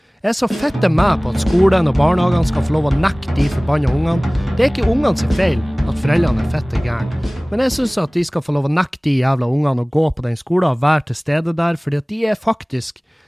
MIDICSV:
0, 0, Header, 1, 3, 480
1, 0, Start_track
1, 0, Key_signature, -1, "minor"
1, 0, Tempo, 479233
1, 987, Time_signature, 4, 2, 24, 8
1, 10689, End_track
2, 0, Start_track
2, 0, Title_t, "Picked electric bass"
2, 0, Program_c, 0, 34
2, 981, Note_on_c, 0, 38, 86
2, 1152, Note_off_c, 0, 38, 0
2, 1208, Note_on_c, 0, 38, 88
2, 1384, Note_off_c, 0, 38, 0
2, 1462, Note_on_c, 0, 38, 86
2, 1633, Note_off_c, 0, 38, 0
2, 1699, Note_on_c, 0, 38, 91
2, 1872, Note_off_c, 0, 38, 0
2, 1947, Note_on_c, 0, 38, 84
2, 2117, Note_off_c, 0, 38, 0
2, 2173, Note_on_c, 0, 38, 82
2, 2348, Note_off_c, 0, 38, 0
2, 2434, Note_on_c, 0, 38, 87
2, 2602, Note_off_c, 0, 38, 0
2, 2663, Note_on_c, 0, 33, 99
2, 2912, Note_off_c, 0, 33, 0
2, 2912, Note_on_c, 0, 31, 86
2, 3081, Note_off_c, 0, 31, 0
2, 3138, Note_on_c, 0, 31, 83
2, 3312, Note_off_c, 0, 31, 0
2, 3394, Note_on_c, 0, 31, 96
2, 3563, Note_off_c, 0, 31, 0
2, 3626, Note_on_c, 0, 31, 88
2, 3798, Note_off_c, 0, 31, 0
2, 3878, Note_on_c, 0, 31, 89
2, 4046, Note_off_c, 0, 31, 0
2, 4112, Note_on_c, 0, 31, 83
2, 4282, Note_off_c, 0, 31, 0
2, 4355, Note_on_c, 0, 43, 86
2, 4524, Note_off_c, 0, 43, 0
2, 4589, Note_on_c, 0, 36, 89
2, 4760, Note_off_c, 0, 36, 0
2, 4835, Note_on_c, 0, 38, 86
2, 5005, Note_off_c, 0, 38, 0
2, 5074, Note_on_c, 0, 38, 86
2, 5244, Note_off_c, 0, 38, 0
2, 5319, Note_on_c, 0, 38, 88
2, 5487, Note_off_c, 0, 38, 0
2, 5542, Note_on_c, 0, 38, 88
2, 5716, Note_off_c, 0, 38, 0
2, 5796, Note_on_c, 0, 38, 89
2, 5966, Note_off_c, 0, 38, 0
2, 6030, Note_on_c, 0, 38, 81
2, 6201, Note_off_c, 0, 38, 0
2, 6278, Note_on_c, 0, 38, 85
2, 6446, Note_off_c, 0, 38, 0
2, 6511, Note_on_c, 0, 29, 91
2, 6764, Note_off_c, 0, 29, 0
2, 6764, Note_on_c, 0, 31, 94
2, 6930, Note_off_c, 0, 31, 0
2, 6999, Note_on_c, 0, 31, 79
2, 7167, Note_off_c, 0, 31, 0
2, 7242, Note_on_c, 0, 31, 88
2, 7408, Note_off_c, 0, 31, 0
2, 7481, Note_on_c, 0, 31, 88
2, 7648, Note_off_c, 0, 31, 0
2, 7727, Note_on_c, 0, 31, 92
2, 7891, Note_off_c, 0, 31, 0
2, 7966, Note_on_c, 0, 31, 78
2, 8130, Note_off_c, 0, 31, 0
2, 8200, Note_on_c, 0, 43, 88
2, 8366, Note_off_c, 0, 43, 0
2, 8445, Note_on_c, 0, 31, 95
2, 8609, Note_off_c, 0, 31, 0
2, 10689, End_track
3, 0, Start_track
3, 0, Title_t, "Drums"
3, 504, Note_on_c, 9, 38, 70
3, 604, Note_off_c, 9, 38, 0
3, 743, Note_on_c, 9, 47, 73
3, 843, Note_off_c, 9, 47, 0
3, 985, Note_on_c, 9, 36, 108
3, 986, Note_on_c, 9, 43, 79
3, 1086, Note_off_c, 9, 36, 0
3, 1086, Note_off_c, 9, 43, 0
3, 1349, Note_on_c, 9, 43, 82
3, 1450, Note_off_c, 9, 43, 0
3, 1465, Note_on_c, 9, 38, 87
3, 1467, Note_on_c, 9, 36, 118
3, 1566, Note_off_c, 9, 38, 0
3, 1567, Note_off_c, 9, 36, 0
3, 1591, Note_on_c, 9, 43, 88
3, 1691, Note_off_c, 9, 43, 0
3, 1953, Note_on_c, 9, 36, 105
3, 1959, Note_on_c, 9, 43, 83
3, 2053, Note_off_c, 9, 36, 0
3, 2060, Note_off_c, 9, 43, 0
3, 2201, Note_on_c, 9, 47, 78
3, 2301, Note_off_c, 9, 47, 0
3, 2320, Note_on_c, 9, 43, 82
3, 2320, Note_on_c, 9, 47, 77
3, 2420, Note_off_c, 9, 43, 0
3, 2420, Note_off_c, 9, 47, 0
3, 2435, Note_on_c, 9, 36, 100
3, 2535, Note_off_c, 9, 36, 0
3, 2553, Note_on_c, 9, 43, 83
3, 2654, Note_off_c, 9, 43, 0
3, 2915, Note_on_c, 9, 36, 109
3, 2917, Note_on_c, 9, 43, 87
3, 3016, Note_off_c, 9, 36, 0
3, 3017, Note_off_c, 9, 43, 0
3, 3285, Note_on_c, 9, 43, 87
3, 3385, Note_off_c, 9, 43, 0
3, 3398, Note_on_c, 9, 36, 110
3, 3399, Note_on_c, 9, 38, 79
3, 3498, Note_off_c, 9, 36, 0
3, 3499, Note_off_c, 9, 38, 0
3, 3521, Note_on_c, 9, 43, 92
3, 3621, Note_off_c, 9, 43, 0
3, 3879, Note_on_c, 9, 36, 106
3, 3880, Note_on_c, 9, 43, 82
3, 3979, Note_off_c, 9, 36, 0
3, 3980, Note_off_c, 9, 43, 0
3, 4119, Note_on_c, 9, 47, 67
3, 4219, Note_off_c, 9, 47, 0
3, 4242, Note_on_c, 9, 43, 88
3, 4242, Note_on_c, 9, 47, 76
3, 4342, Note_off_c, 9, 43, 0
3, 4342, Note_off_c, 9, 47, 0
3, 4358, Note_on_c, 9, 36, 110
3, 4458, Note_off_c, 9, 36, 0
3, 4478, Note_on_c, 9, 43, 83
3, 4578, Note_off_c, 9, 43, 0
3, 4831, Note_on_c, 9, 43, 86
3, 4837, Note_on_c, 9, 36, 117
3, 4931, Note_off_c, 9, 43, 0
3, 4937, Note_off_c, 9, 36, 0
3, 5194, Note_on_c, 9, 43, 88
3, 5294, Note_off_c, 9, 43, 0
3, 5310, Note_on_c, 9, 38, 84
3, 5317, Note_on_c, 9, 36, 114
3, 5410, Note_off_c, 9, 38, 0
3, 5418, Note_off_c, 9, 36, 0
3, 5437, Note_on_c, 9, 43, 89
3, 5537, Note_off_c, 9, 43, 0
3, 5789, Note_on_c, 9, 43, 82
3, 5797, Note_on_c, 9, 36, 104
3, 5890, Note_off_c, 9, 43, 0
3, 5898, Note_off_c, 9, 36, 0
3, 6042, Note_on_c, 9, 47, 71
3, 6142, Note_off_c, 9, 47, 0
3, 6164, Note_on_c, 9, 43, 83
3, 6164, Note_on_c, 9, 47, 76
3, 6265, Note_off_c, 9, 43, 0
3, 6265, Note_off_c, 9, 47, 0
3, 6284, Note_on_c, 9, 36, 110
3, 6384, Note_off_c, 9, 36, 0
3, 6401, Note_on_c, 9, 43, 82
3, 6501, Note_off_c, 9, 43, 0
3, 6763, Note_on_c, 9, 43, 83
3, 6764, Note_on_c, 9, 36, 107
3, 6864, Note_off_c, 9, 36, 0
3, 6864, Note_off_c, 9, 43, 0
3, 7007, Note_on_c, 9, 47, 79
3, 7107, Note_off_c, 9, 47, 0
3, 7127, Note_on_c, 9, 43, 83
3, 7228, Note_off_c, 9, 43, 0
3, 7245, Note_on_c, 9, 36, 116
3, 7251, Note_on_c, 9, 38, 81
3, 7346, Note_off_c, 9, 36, 0
3, 7352, Note_off_c, 9, 38, 0
3, 7373, Note_on_c, 9, 43, 84
3, 7473, Note_off_c, 9, 43, 0
3, 7724, Note_on_c, 9, 36, 106
3, 7727, Note_on_c, 9, 38, 63
3, 7824, Note_off_c, 9, 36, 0
3, 7827, Note_off_c, 9, 38, 0
3, 7841, Note_on_c, 9, 38, 61
3, 7941, Note_off_c, 9, 38, 0
3, 8086, Note_on_c, 9, 48, 67
3, 8186, Note_off_c, 9, 48, 0
3, 8198, Note_on_c, 9, 47, 84
3, 8200, Note_on_c, 9, 36, 115
3, 8298, Note_off_c, 9, 47, 0
3, 8300, Note_off_c, 9, 36, 0
3, 8441, Note_on_c, 9, 43, 91
3, 8542, Note_off_c, 9, 43, 0
3, 8556, Note_on_c, 9, 43, 83
3, 8656, Note_off_c, 9, 43, 0
3, 10689, End_track
0, 0, End_of_file